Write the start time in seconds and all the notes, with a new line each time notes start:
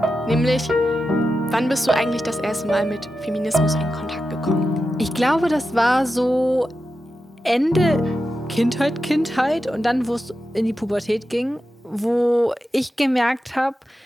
Already playing: D#2 D#3 G3 F5 G5 A#5
0.03 D#5
0.30 D#2
0.69 A#4
1.09 G3 A#3 D#4
1.89 D#5
2.69 D5
3.54 D#2 D#5
4.47 F3 G3 D#4
7.71 D#2
7.76 A#2
7.80 G3
7.85 D#4
7.89 F4
7.93 A#4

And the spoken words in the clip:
nämlich, wann bist du eigentlich das erste Mal mit Feminismus in Kontakt gekommen? Ich glaube, das war so Ende Kindheit, Kindheit und dann, wo es in die Pubertät ging, wo ich gemerkt habe,